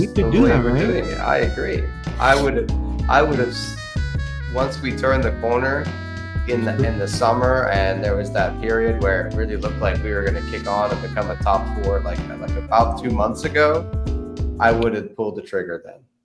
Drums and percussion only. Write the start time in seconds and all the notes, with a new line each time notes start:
0.03 shaker
0.16 kick, closed hi-hat, shaker
0.35 shaker
0.46 kick, closed hi-hat, high conga, shaker
0.67 shaker
0.78 snare, closed hi-hat, low conga, shaker
0.98 shaker
1.10 closed hi-hat, low conga, shaker
1.31 shaker
1.43 kick, snare, closed hi-hat, shaker
1.62 shaker
1.73 kick, closed hi-hat, shaker
1.94 high conga, shaker
2.04 snare, closed hi-hat, shaker
2.26 shaker
2.37 closed hi-hat, low conga, shaker
2.58 shaker
2.69 kick, closed hi-hat, shaker
2.89 snare, high conga, shaker
2.99 kick, closed hi-hat, high conga, shaker
3.20 shaker
3.32 snare, closed hi-hat, low conga, shaker
3.51 shaker
3.63 closed hi-hat, low conga, shaker
3.83 shaker
3.96 kick, closed hi-hat, shaker
4.15 kick, high conga, shaker
4.26 closed hi-hat, shaker
4.48 high conga, shaker
4.58 snare, closed hi-hat, shaker
4.78 high conga, shaker
4.90 closed hi-hat, low conga, shaker
5.09 kick, shaker
5.22 kick, closed hi-hat, shaker
5.41 shaker
5.52 closed hi-hat, shaker
5.74 shaker
5.85 snare, closed hi-hat, shaker
6.06 shaker
6.17 closed hi-hat, low conga, shaker
6.35 kick, shaker
6.49 snare, closed hi-hat, shaker
6.69 shaker
6.79 kick, closed hi-hat, shaker
7.01 high conga, shaker
7.10 snare, closed hi-hat, shaker
7.31 high conga, shaker
7.43 kick, closed hi-hat, low conga, shaker
7.62 shaker
7.75 kick, closed hi-hat, shaker
7.94 snare, shaker
8.05 kick, closed hi-hat, shaker
8.26 shaker
8.37 snare, closed hi-hat, shaker
8.57 shaker
8.69 closed hi-hat, low conga, shaker
8.88 kick, shaker
9.01 kick, closed hi-hat, shaker
9.21 shaker
9.31 kick, closed hi-hat, shaker
9.53 high conga, shaker
9.62 snare, closed hi-hat, shaker
9.83 kick, high conga, shaker
9.95 kick, closed hi-hat, low conga, shaker
10.16 shaker
10.27 kick, closed hi-hat, shaker
10.48 shaker
10.57 closed hi-hat, shaker
10.79 shaker
10.90 snare, closed hi-hat, shaker
11.11 shaker
11.22 closed hi-hat, low conga, shaker
11.40 kick, shaker
11.54 snare, closed hi-hat, shaker
11.74 shaker
11.84 kick, closed hi-hat, shaker
12.06 high conga, shaker
12.15 snare, closed hi-hat, shaker
12.37 high conga, shaker
12.48 kick, closed hi-hat, low conga, shaker
12.68 shaker
12.80 kick, closed hi-hat, shaker
13.00 snare, shaker
13.10 kick, closed hi-hat, shaker
13.31 shaker
13.43 snare, closed hi-hat, shaker
13.63 shaker
13.74 closed hi-hat, low conga, shaker
13.93 kick, shaker
14.05 kick, closed hi-hat, shaker
14.25 shaker
14.37 kick, closed hi-hat, shaker
14.56 high conga, shaker
14.68 snare, closed hi-hat, shaker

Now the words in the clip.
he could do that, right? I agree. I would have. I would have. Once we turned the corner in the in the summer, and there was that period where it really looked like we were going to kick on and become a top four, like uh, like about two months ago. I would have pulled the trigger then.